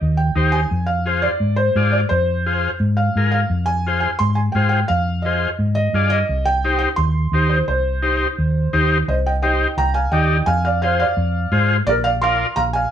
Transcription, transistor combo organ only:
0, 0, Header, 1, 2, 480
1, 0, Start_track
1, 0, Key_signature, -3, "minor"
1, 0, Tempo, 348837
1, 976, Time_signature, 4, 2, 24, 8
1, 17767, End_track
2, 0, Start_track
2, 0, Title_t, "Transistor combo organ"
2, 0, Program_c, 0, 18
2, 488, Note_on_c, 0, 63, 61
2, 497, Note_on_c, 0, 67, 69
2, 506, Note_on_c, 0, 72, 77
2, 828, Note_off_c, 0, 63, 0
2, 832, Note_off_c, 0, 67, 0
2, 837, Note_off_c, 0, 72, 0
2, 1453, Note_on_c, 0, 65, 67
2, 1461, Note_on_c, 0, 68, 54
2, 1473, Note_on_c, 0, 72, 77
2, 1791, Note_off_c, 0, 65, 0
2, 1795, Note_off_c, 0, 68, 0
2, 1801, Note_off_c, 0, 72, 0
2, 2423, Note_on_c, 0, 68, 64
2, 2426, Note_on_c, 0, 65, 75
2, 2436, Note_on_c, 0, 74, 79
2, 2756, Note_off_c, 0, 68, 0
2, 2757, Note_off_c, 0, 65, 0
2, 2763, Note_off_c, 0, 74, 0
2, 3390, Note_on_c, 0, 68, 58
2, 3391, Note_on_c, 0, 65, 64
2, 3401, Note_on_c, 0, 72, 73
2, 3719, Note_off_c, 0, 68, 0
2, 3720, Note_off_c, 0, 65, 0
2, 3725, Note_off_c, 0, 72, 0
2, 4359, Note_on_c, 0, 65, 65
2, 4362, Note_on_c, 0, 68, 56
2, 4367, Note_on_c, 0, 70, 70
2, 4684, Note_off_c, 0, 65, 0
2, 4686, Note_off_c, 0, 68, 0
2, 4688, Note_off_c, 0, 70, 0
2, 5320, Note_on_c, 0, 65, 71
2, 5330, Note_on_c, 0, 68, 56
2, 5332, Note_on_c, 0, 72, 71
2, 5645, Note_off_c, 0, 65, 0
2, 5650, Note_off_c, 0, 68, 0
2, 5651, Note_off_c, 0, 72, 0
2, 6262, Note_on_c, 0, 65, 76
2, 6270, Note_on_c, 0, 68, 62
2, 6277, Note_on_c, 0, 72, 81
2, 6596, Note_off_c, 0, 65, 0
2, 6600, Note_off_c, 0, 68, 0
2, 6603, Note_off_c, 0, 72, 0
2, 7228, Note_on_c, 0, 65, 57
2, 7237, Note_on_c, 0, 68, 61
2, 7238, Note_on_c, 0, 72, 71
2, 7559, Note_off_c, 0, 65, 0
2, 7563, Note_off_c, 0, 68, 0
2, 7564, Note_off_c, 0, 72, 0
2, 8179, Note_on_c, 0, 65, 78
2, 8187, Note_on_c, 0, 68, 63
2, 8191, Note_on_c, 0, 74, 86
2, 8515, Note_off_c, 0, 65, 0
2, 8519, Note_off_c, 0, 68, 0
2, 8521, Note_off_c, 0, 74, 0
2, 9144, Note_on_c, 0, 63, 66
2, 9146, Note_on_c, 0, 67, 63
2, 9155, Note_on_c, 0, 72, 80
2, 9478, Note_off_c, 0, 63, 0
2, 9479, Note_off_c, 0, 67, 0
2, 9484, Note_off_c, 0, 72, 0
2, 10093, Note_on_c, 0, 63, 65
2, 10100, Note_on_c, 0, 67, 62
2, 10111, Note_on_c, 0, 72, 71
2, 10433, Note_off_c, 0, 63, 0
2, 10437, Note_off_c, 0, 67, 0
2, 10442, Note_off_c, 0, 72, 0
2, 11040, Note_on_c, 0, 63, 60
2, 11042, Note_on_c, 0, 67, 51
2, 11050, Note_on_c, 0, 72, 76
2, 11387, Note_off_c, 0, 63, 0
2, 11388, Note_off_c, 0, 67, 0
2, 11392, Note_off_c, 0, 72, 0
2, 12014, Note_on_c, 0, 63, 71
2, 12017, Note_on_c, 0, 67, 80
2, 12017, Note_on_c, 0, 72, 96
2, 12354, Note_off_c, 0, 63, 0
2, 12355, Note_off_c, 0, 67, 0
2, 12356, Note_off_c, 0, 72, 0
2, 12973, Note_on_c, 0, 63, 68
2, 12977, Note_on_c, 0, 72, 72
2, 12980, Note_on_c, 0, 67, 55
2, 13313, Note_off_c, 0, 63, 0
2, 13315, Note_off_c, 0, 72, 0
2, 13317, Note_off_c, 0, 67, 0
2, 13933, Note_on_c, 0, 63, 69
2, 13939, Note_on_c, 0, 67, 58
2, 13945, Note_on_c, 0, 74, 82
2, 14273, Note_off_c, 0, 63, 0
2, 14276, Note_off_c, 0, 67, 0
2, 14279, Note_off_c, 0, 74, 0
2, 14903, Note_on_c, 0, 68, 59
2, 14905, Note_on_c, 0, 65, 59
2, 14909, Note_on_c, 0, 72, 65
2, 15237, Note_off_c, 0, 68, 0
2, 15238, Note_off_c, 0, 65, 0
2, 15240, Note_off_c, 0, 72, 0
2, 15847, Note_on_c, 0, 65, 81
2, 15856, Note_on_c, 0, 68, 82
2, 15860, Note_on_c, 0, 72, 96
2, 16188, Note_off_c, 0, 65, 0
2, 16193, Note_off_c, 0, 68, 0
2, 16195, Note_off_c, 0, 72, 0
2, 16821, Note_on_c, 0, 70, 67
2, 16823, Note_on_c, 0, 65, 70
2, 16828, Note_on_c, 0, 74, 77
2, 17154, Note_off_c, 0, 70, 0
2, 17155, Note_off_c, 0, 65, 0
2, 17157, Note_off_c, 0, 74, 0
2, 17767, End_track
0, 0, End_of_file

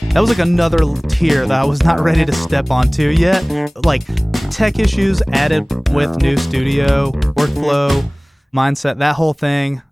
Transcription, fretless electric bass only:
0, 0, Header, 1, 2, 480
1, 0, Start_track
1, 0, Tempo, 338600
1, 2556, Time_signature, 12, 3, 24, 8
1, 13076, End_track
2, 0, Start_track
2, 0, Title_t, "Fretless electric bass"
2, 0, Program_c, 0, 35
2, 28, Note_on_c, 0, 33, 89
2, 461, Note_off_c, 0, 33, 0
2, 510, Note_on_c, 0, 30, 72
2, 618, Note_off_c, 0, 30, 0
2, 763, Note_on_c, 0, 33, 76
2, 974, Note_off_c, 0, 33, 0
2, 997, Note_on_c, 0, 33, 81
2, 1100, Note_off_c, 0, 33, 0
2, 1109, Note_on_c, 0, 35, 95
2, 1216, Note_off_c, 0, 35, 0
2, 1224, Note_on_c, 0, 35, 84
2, 1444, Note_off_c, 0, 35, 0
2, 1472, Note_on_c, 0, 38, 85
2, 1581, Note_off_c, 0, 38, 0
2, 1708, Note_on_c, 0, 35, 80
2, 2035, Note_off_c, 0, 35, 0
2, 2063, Note_on_c, 0, 44, 99
2, 2177, Note_off_c, 0, 44, 0
2, 2306, Note_on_c, 0, 39, 97
2, 2418, Note_off_c, 0, 39, 0
2, 2560, Note_on_c, 0, 40, 99
2, 2991, Note_off_c, 0, 40, 0
2, 3053, Note_on_c, 0, 52, 83
2, 3154, Note_off_c, 0, 52, 0
2, 3286, Note_on_c, 0, 40, 100
2, 3498, Note_off_c, 0, 40, 0
2, 3541, Note_on_c, 0, 40, 90
2, 3639, Note_off_c, 0, 40, 0
2, 3661, Note_on_c, 0, 35, 81
2, 4005, Note_off_c, 0, 35, 0
2, 4005, Note_on_c, 0, 38, 89
2, 4239, Note_off_c, 0, 38, 0
2, 4239, Note_on_c, 0, 33, 95
2, 4347, Note_off_c, 0, 33, 0
2, 4368, Note_on_c, 0, 38, 82
2, 4580, Note_off_c, 0, 38, 0
2, 4845, Note_on_c, 0, 38, 77
2, 4951, Note_off_c, 0, 38, 0
2, 4958, Note_on_c, 0, 50, 86
2, 5175, Note_off_c, 0, 50, 0
2, 5440, Note_on_c, 0, 33, 103
2, 5656, Note_off_c, 0, 33, 0
2, 5794, Note_on_c, 0, 33, 88
2, 6228, Note_off_c, 0, 33, 0
2, 6261, Note_on_c, 0, 30, 78
2, 6377, Note_off_c, 0, 30, 0
2, 6499, Note_on_c, 0, 33, 79
2, 6724, Note_off_c, 0, 33, 0
2, 6733, Note_on_c, 0, 33, 83
2, 6853, Note_off_c, 0, 33, 0
2, 6871, Note_on_c, 0, 35, 97
2, 6975, Note_off_c, 0, 35, 0
2, 6983, Note_on_c, 0, 35, 87
2, 7207, Note_off_c, 0, 35, 0
2, 7223, Note_on_c, 0, 38, 85
2, 7338, Note_off_c, 0, 38, 0
2, 7475, Note_on_c, 0, 35, 83
2, 7800, Note_off_c, 0, 35, 0
2, 7825, Note_on_c, 0, 44, 94
2, 7939, Note_off_c, 0, 44, 0
2, 8091, Note_on_c, 0, 35, 108
2, 8193, Note_off_c, 0, 35, 0
2, 8308, Note_on_c, 0, 40, 104
2, 8744, Note_off_c, 0, 40, 0
2, 8802, Note_on_c, 0, 52, 85
2, 8908, Note_off_c, 0, 52, 0
2, 9034, Note_on_c, 0, 40, 98
2, 9251, Note_off_c, 0, 40, 0
2, 9289, Note_on_c, 0, 40, 88
2, 9391, Note_off_c, 0, 40, 0
2, 9401, Note_on_c, 0, 33, 80
2, 9764, Note_off_c, 0, 33, 0
2, 9764, Note_on_c, 0, 38, 93
2, 9994, Note_off_c, 0, 38, 0
2, 9994, Note_on_c, 0, 33, 95
2, 10103, Note_off_c, 0, 33, 0
2, 10116, Note_on_c, 0, 38, 85
2, 10331, Note_off_c, 0, 38, 0
2, 10599, Note_on_c, 0, 38, 79
2, 10705, Note_off_c, 0, 38, 0
2, 10720, Note_on_c, 0, 50, 88
2, 10933, Note_off_c, 0, 50, 0
2, 11200, Note_on_c, 0, 33, 92
2, 11420, Note_off_c, 0, 33, 0
2, 13076, End_track
0, 0, End_of_file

